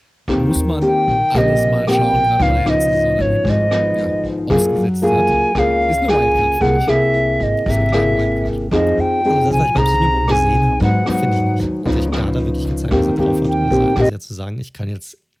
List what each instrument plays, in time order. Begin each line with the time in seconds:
0.28 upright bass D#2, nylon-string guitar D#3 A#3 C4 G4, kick, cross-stick, closed hi-hat
0.55 upright bass D#2, closed hi-hat
0.81 nylon-string guitar A#3 C4 G4, flute G5, closed hi-hat
1.08 upright bass A#1, kick, closed hi-hat
1.34 upright bass A#1, nylon-string guitar A#2 A#3 C4 G4, flute D#5, kick, cross-stick, closed hi-hat
1.60 closed hi-hat
1.87 nylon-string guitar A#3 C4 G4, flute G5, cross-stick, closed hi-hat
2.13 kick, closed hi-hat
2.39 upright bass C#2, nylon-string guitar C#3 F3 B3 D#4, flute F5, kick, closed hi-hat
2.65 upright bass C#2, nylon-string guitar F3 B3 D#4, cross-stick, closed hi-hat
2.69 flute D#5
2.92 closed hi-hat
3.19 upright bass G#1, flute C#5, kick, closed hi-hat
3.44 upright bass G#1, nylon-string guitar G#2, kick, closed hi-hat
3.50 flute D#5
3.71 nylon-string guitar F3 B3 D#4, cross-stick, closed hi-hat
3.98 closed hi-hat
4.24 kick, closed hi-hat
4.50 upright bass F#2, nylon-string guitar F#3 A#3 F4 G#4, kick, cross-stick, closed hi-hat
4.76 upright bass F#2, closed hi-hat
5.02 nylon-string guitar A#3 F4 G#4, flute G#5, closed hi-hat
5.29 upright bass C#2, kick, closed hi-hat
5.55 upright bass C#2, nylon-string guitar C#3 A#3 F4 G#4, flute F5, kick, cross-stick, closed hi-hat
5.81 closed hi-hat
6.08 nylon-string guitar A#3 F4 G#4, flute G#5, cross-stick, closed hi-hat
6.34 kick, closed hi-hat
6.60 upright bass C2, nylon-string guitar C3 A#3 E4 G#4, flute F#5, kick, closed hi-hat
6.87 upright bass C2, nylon-string guitar A#3 E4 G#4, flute E5, cross-stick, closed hi-hat
7.13 closed hi-hat
7.40 upright bass G#1, flute D#5, kick, closed hi-hat
7.65 upright bass G#1, nylon-string guitar C3, kick, closed hi-hat
7.70 flute E5
7.92 nylon-string guitar A#3 E4 G#4, cross-stick, closed hi-hat
8.19 closed hi-hat
8.45 kick, closed hi-hat
8.71 upright bass F2, nylon-string guitar F3 C4 D#4 G#4, flute D#5, kick, cross-stick, closed hi-hat
8.98 upright bass F2, flute G5, closed hi-hat
9.24 nylon-string guitar C4 D#4 G#4, closed hi-hat
9.50 upright bass C2, flute G#5, kick, closed hi-hat
9.76 upright bass C2, nylon-string guitar C3 C4 D#4 G#4, flute A#5, kick, cross-stick, closed hi-hat
10.02 closed hi-hat
10.28 nylon-string guitar C4 D#4 G#4, flute G#5, cross-stick, closed hi-hat
10.54 kick, closed hi-hat
10.79 upright bass G#2, nylon-string guitar G#2 F#3 B3 D#4, flute F#5, kick, closed hi-hat
11.06 upright bass G#2, nylon-string guitar F#3 B3 D#4, cross-stick, closed hi-hat
11.11 flute F#5
11.32 closed hi-hat
11.59 upright bass D#2, kick, closed hi-hat
11.85 upright bass C#2, nylon-string guitar C#3 F3 B3 D#4, kick, closed hi-hat
12.12 nylon-string guitar F3 B3 D#4, cross-stick, closed hi-hat
12.38 closed hi-hat
12.65 kick, closed hi-hat
12.91 upright bass D#2, nylon-string guitar D#3 A#3 C4 G4, kick, cross-stick, closed hi-hat
13.18 upright bass D#2, nylon-string guitar A#3 C4 G4, closed hi-hat
13.44 closed hi-hat
13.50 flute G5
13.71 upright bass A#1, nylon-string guitar A#3 C4 G4, kick, closed hi-hat
13.96 upright bass A#1, nylon-string guitar A#2 A#3 C4 G4, kick, cross-stick, closed hi-hat
14.01 flute D#5